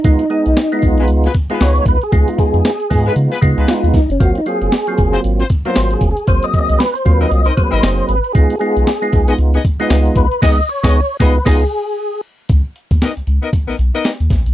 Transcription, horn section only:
X:1
M:4/4
L:1/16
Q:"Swing 16ths" 1/4=116
K:Db
V:1 name="Horn section"
z6 z [A,_CF_c] z [A,CFc] z [A,CFc]3 z2 | z6 z [A,_CF_c] z [A,CFc] z [A,CFc]3 z2 | z6 z [G,CFc] z [G,CFc] z [G,CFc]3 z2 | z6 z [CEBe] z [CEBe] z [CEBe]3 z2 |
z6 z [_CEAe] z [CEAe] z [CEAe]3 z2 | [_CEAe]2 z [CEAe]2 z [CEAe]2 [CEAe]2 z6 | z4 [_CEBe] z2 [CEBe] z [CEBe] z [CEBe]2 z3 |]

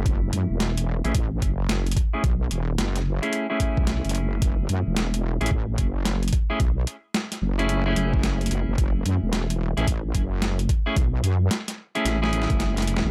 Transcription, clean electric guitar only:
X:1
M:4/4
L:1/16
Q:"Swing 16ths" 1/4=110
K:F#m
V:1 name="Clean electric guitar"
[A,CEG]6- [A,CEG] [A,CEG] z6 z [A,CEG] | z6 z [A,CEG]2 [A,CEG]6- [A,CEG]- | [A,CEG]6- [A,CEG] [A,CEG] z6 z [A,CEG] | z6 z [A,CEG]2 [A,CEG]6- [A,CEG]- |
[A,CEG]6- [A,CEG] [A,CEG] z6 z [A,CEG] | z6 z [A,CEG]2 [A,CEG]6- [A,CEG] |]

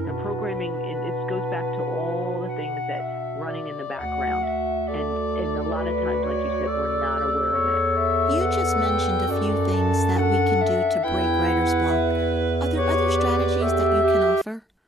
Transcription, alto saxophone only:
X:1
M:4/4
L:1/8
Q:1/4=68
K:Bm
V:1 name="Alto saxophone"
F6- F z | [K:D] F2 A2 d4 | c2 B2 A2 A z | B6 G G |]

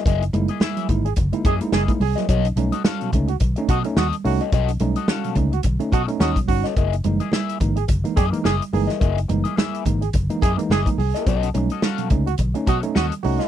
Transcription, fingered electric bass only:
X:1
M:4/4
L:1/16
Q:"Swing 16ths" 1/4=107
K:Gb
V:1 name="Fingered electric bass" clef=bass
G,,,2 G,,, z3 A,,,2 G,,, z G,, z G,,, z =C,, z | C,,2 C,, z3 D,,2 C,, z C, z E,, z =C,, z | C,,2 C,, z3 D,,2 C,, z C, z E,, z =G,,, z | G,,,2 G,,, z3 A,,,2 G,,, z G,, z G,,, z =G,,, z |
G,,,2 G,,, z3 A,,,2 G,,, z G,, z G,,, z =C,, z | C,,2 C,, z3 D,,2 C,, z C, z E,, z =C,, z |]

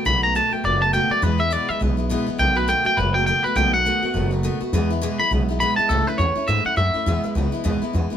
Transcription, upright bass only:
X:1
M:4/4
L:1/8
Q:"Swing" 1/4=206
K:E
V:1 name="Upright bass" clef=bass
B,,,3 z F,,,3 z | E,,3 z B,,,3 z | B,,,3 z F,,,3 z | B,,,3 z F,,,3 z |
E,,3 z B,,,3 z | C,, z E,, z G,, z F,, z | E,, z C,, z D,, z E,, z |]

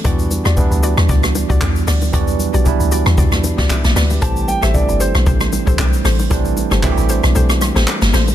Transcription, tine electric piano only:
X:1
M:4/4
L:1/16
Q:"Swing 16ths" 1/4=115
K:Em
V:1 name="Tine electric piano"
z16 | z12 e d B G- | G z12 z3 | z16 |]
V:2 name="Tine electric piano"
[E,G,B,DF]4 [E,G,B,DE]6 z6 | [E,F,G,B,DF]4 [E,G,B,DE]6 z6 | [E,G,A,CG]4 [E,G,A,CD]6 z6 | [E,G,A,CD]4 [E,G,A,CFG]6 z6 |]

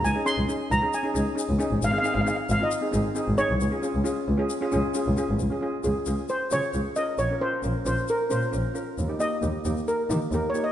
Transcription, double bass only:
X:1
M:4/4
L:1/16
Q:1/4=134
K:Db
V:1 name="Double bass" clef=bass
D,,2 z D,,3 D,,4 D,,3 D,,2 A,,, | A,,,2 z A,,,3 A,,,4 A,,,3 A,,,2 C,, | D,,2 z D,,3 D,,4 D,,3 D,,2 A,,, | D,,4 D,,2 D,,2 z2 D,2 D,,4 |
B,,,4 B,,,2 B,,,2 z2 B,,2 B,,,4 | E,,4 E,,2 E,,2 z2 E,2 E,,4 |]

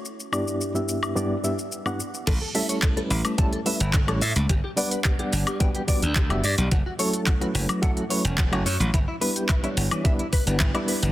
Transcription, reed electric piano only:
X:1
M:4/4
L:1/16
Q:1/4=108
K:Edor
V:1 name="Reed electric piano"
z2 [G,,B,DEGd]3 [G,,B,DEGe]3 [G,,B,DEGd] z [G,,B,DEGe] z2 [G,,B,DEGf] z2 | z2 [G,A,CEA]3 [G,A,CEB]3 [G,A,CEA] z [G,A,CEB] z2 [G,A,CEc] z2 | z2 [G,B,DBf]3 [G,B,Ddf]3 [G,B,DFB] z [G,B,DFd] z2 [G,B,DFe] z2 | z2 [F,A,CEA]3 [F,A,CEB]3 [F,A,CEA] z [F,A,CEB] z2 [F,A,CEc] z2 |
z2 [G,B,DEB]3 [G,B,DEc]3 [G,B,DEB] z2 [G,B,DEB]2 [G,B,DEB]3 |]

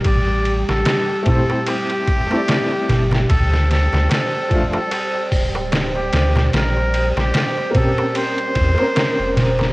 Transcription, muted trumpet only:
X:1
M:4/4
L:1/16
Q:"Swing 16ths" 1/4=74
K:Aphr
V:1 name="Muted trumpet"
d3 A3 A2 G6- G z | A2 A2 A3 A3 z3 G3 | B3 G3 A2 c6- c z |]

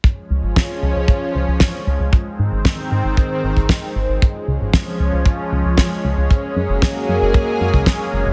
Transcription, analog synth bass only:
X:1
M:4/4
L:1/16
Q:1/4=115
K:Db
V:1 name="Analog synth bass" clef=bass
z2 D,, A,,, z2 D,, D,, z2 D,, D,, z2 D,, D,, | z2 A,, A,,, z2 A,, A,,, z2 A,,, A,,, z2 A,,, A,,, | z2 D,, A,,, z2 D,, D,, z2 D,, D,, z2 D,, D,, | z2 G,, G,,, z2 G,, G,,, z2 G,, D,, z2 G,,, G,,, |]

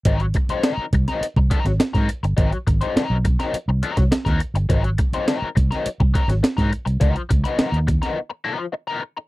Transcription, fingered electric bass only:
X:1
M:4/4
L:1/16
Q:1/4=104
K:Abmix
V:1 name="Fingered electric bass" clef=bass
A,,,2 z4 C,, z2 C,, z A,,, z A,, z =G,,, | A,,, z A,,, z2 _C,,2 z2 =C,, z C,, z E,, z =G,,, | A,,,2 z4 C,, z2 C,, z A,,, z A,, z C,, | D,, z D,, z2 E,,2 z8 z |]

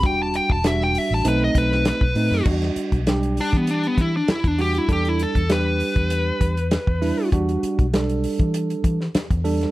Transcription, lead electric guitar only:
X:1
M:4/4
L:1/16
Q:1/4=99
K:Em
V:1 name="Lead electric guitar"
g a g a e g e a B ^d B2 B4 | z6 D B, D B, E D E D G E | G E A2 B12 | z16 |]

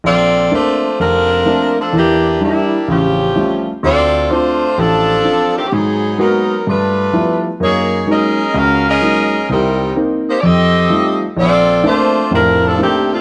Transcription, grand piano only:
X:1
M:4/4
L:1/8
Q:"Swing" 1/4=127
K:Bb
V:1 name="Grand piano"
B,,,2 [A,B,CD] z F,,,2 [A,B,CD] z | [=E,,=E,]2 [G,D=E] z [A,,,^C,]2 [G,A,^C^E] z | D,,2 [CDF] z A,,,2 [CDF] z | _A,,2 [_A,B,_C_G] z =G,,2 [F,G,=A,=B,=E] z |
[_G,,B,]2 [_G,_A,B,E] z [_D,,_D,]2 [G,A,B,E] z | [C,,C,]2 [B,CE] z F,,2 [G,A,EF] z | B,,,2 [A,B,CD] z [F,,,A,,]2 [A,B,CD] z |]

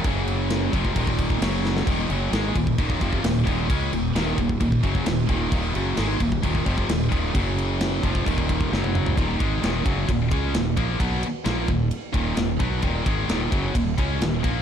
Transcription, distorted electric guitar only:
X:1
M:4/4
L:1/8
Q:1/4=131
K:Ebm
V:1 name="Distorted electric guitar" clef=bass
[G,,D,G,]3 [F,,=C,F,] [E,,B,,E,]2 [G,,D,G,]2 | [E,,B,,E,] [G,,D,G,] [A,,E,A,] [E,,B,,] [E,,B,,E,] [F,,=C,F,] [E,,B,,] [E,,B,,E,] | [D,A,D] [E,,B,,] [E,,B,,E,] [E,,B,,] [E,,B,,] [G,,D,G,] [E,,B,,] [E,,B,,E,] | [E,,B,,E,] [G,,D,G,] [A,,E,A,] [E,,B,,] [E,,B,,E,] [F,,=C,F,] [E,,B,,] [E,,B,,E,] |
[G,,D,G,]3 [F,,=C,F,] [E,,B,,E,]2 [G,,D,G,]2 | [E,,B,,E,] [A,,E,A,] [E,,B,,E,] [G,,D,G,] [E,,B,,] [D,A,D] [E,,B,,] [B,,F,B,] | [C,G,C] z [B,,F,B,] [E,,B,,] z [E,,B,,E,] [E,,B,,] [C,G,C] | [E,,B,,E,] [A,,E,A,] [E,,B,,E,] [G,,D,G,] [E,,B,,] [D,A,D] [E,,B,,] [B,,F,B,] |]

